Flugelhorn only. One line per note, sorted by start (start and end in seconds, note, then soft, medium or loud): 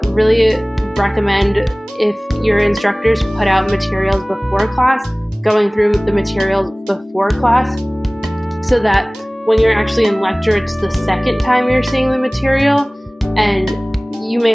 0.53 1.90 A4 medium
1.88 2.47 C#5 loud
2.50 2.81 C#5 medium
2.80 3.39 D5 loud
3.39 4.16 D5 medium
4.14 5.27 B4 medium
5.51 6.82 A4 medium
7.78 9.17 A4 medium
9.15 9.75 C#5 medium
9.75 10.08 C#5 loud
10.07 10.51 E5 loud
10.52 13.64 D5 loud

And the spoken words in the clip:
really recommend if your instructors put out materials before class, going through the materials before class so that when you're actually in lecture, it's the second time you're seeing the material and you may